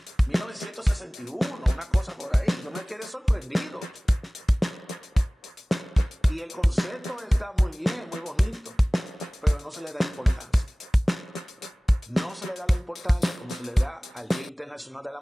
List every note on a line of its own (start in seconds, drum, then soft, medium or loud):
0.07 closed hi-hat medium
0.19 kick medium
0.19 closed hi-hat medium
0.34 snare loud
0.60 closed hi-hat medium
0.74 closed hi-hat soft
0.87 kick medium
0.87 closed hi-hat medium
1.14 closed hi-hat medium
1.27 closed hi-hat soft
1.41 snare medium
1.66 kick medium
1.66 closed hi-hat medium
1.81 closed hi-hat medium
1.94 kick loud
1.94 closed hi-hat medium
2.08 snare soft
2.20 closed hi-hat medium
2.34 kick medium
2.34 closed hi-hat medium
2.48 snare loud
2.62 closed hi-hat soft
2.75 closed hi-hat medium
2.89 closed hi-hat soft
3.02 closed hi-hat medium
3.28 kick medium
3.28 closed hi-hat medium
3.42 closed hi-hat soft
3.55 snare medium
3.82 closed hi-hat medium
3.96 closed hi-hat soft
4.08 kick loud
4.08 closed hi-hat loud
4.23 snare soft
4.35 closed hi-hat medium
4.48 kick medium
4.48 closed hi-hat medium
4.62 snare loud
4.89 closed hi-hat medium
5.03 closed hi-hat soft
5.16 kick medium
5.16 closed hi-hat medium
5.44 closed hi-hat medium
5.57 closed hi-hat soft
5.71 snare loud
5.96 kick medium
5.96 closed hi-hat medium
6.11 closed hi-hat medium
6.24 kick loud
6.24 closed hi-hat loud
6.38 closed hi-hat soft
6.50 closed hi-hat medium
6.63 kick medium
6.63 closed hi-hat medium
6.78 snare loud
7.04 closed hi-hat medium
7.18 closed hi-hat soft
7.31 kick medium
7.31 closed hi-hat medium
7.58 kick medium
7.58 closed hi-hat medium
7.72 closed hi-hat soft
7.86 snare medium
8.12 closed hi-hat medium
8.26 closed hi-hat medium
8.39 kick loud
8.39 closed hi-hat loud
8.53 snare soft
8.53 closed hi-hat soft
8.66 closed hi-hat medium
8.79 kick medium
8.79 closed hi-hat medium
8.94 snare loud
9.07 closed hi-hat soft
9.20 closed hi-hat medium
9.33 closed hi-hat soft
9.47 kick medium
9.47 closed hi-hat medium
9.59 closed hi-hat soft
9.74 closed hi-hat medium
9.87 closed hi-hat medium
10.00 snare medium
10.13 closed hi-hat soft
10.26 kick medium
10.26 closed hi-hat medium
10.40 closed hi-hat medium
10.54 kick loud
10.54 closed hi-hat loud
10.68 closed hi-hat soft
10.80 closed hi-hat medium
10.94 kick medium
10.94 closed hi-hat medium
11.08 snare loud
11.35 closed hi-hat medium
11.48 closed hi-hat soft
11.62 closed hi-hat medium
11.88 kick medium
11.88 closed hi-hat medium
12.02 closed hi-hat soft
12.16 snare loud
12.29 closed hi-hat soft
12.42 closed hi-hat medium
12.56 closed hi-hat medium
12.69 kick loud
12.69 closed hi-hat loud
12.69 tambourine soft
12.96 closed hi-hat medium
12.96 tambourine soft
13.09 kick medium
13.09 closed hi-hat medium
13.09 tambourine soft
13.22 snare loud
13.22 tambourine medium
13.50 closed hi-hat medium
13.50 tambourine soft
13.64 closed hi-hat medium
13.76 kick medium
13.76 closed hi-hat medium
13.76 tambourine soft
14.03 closed hi-hat medium
14.03 tambourine soft
14.16 closed hi-hat soft
14.16 tambourine soft
14.30 snare loud
14.30 tambourine medium
14.44 tambourine soft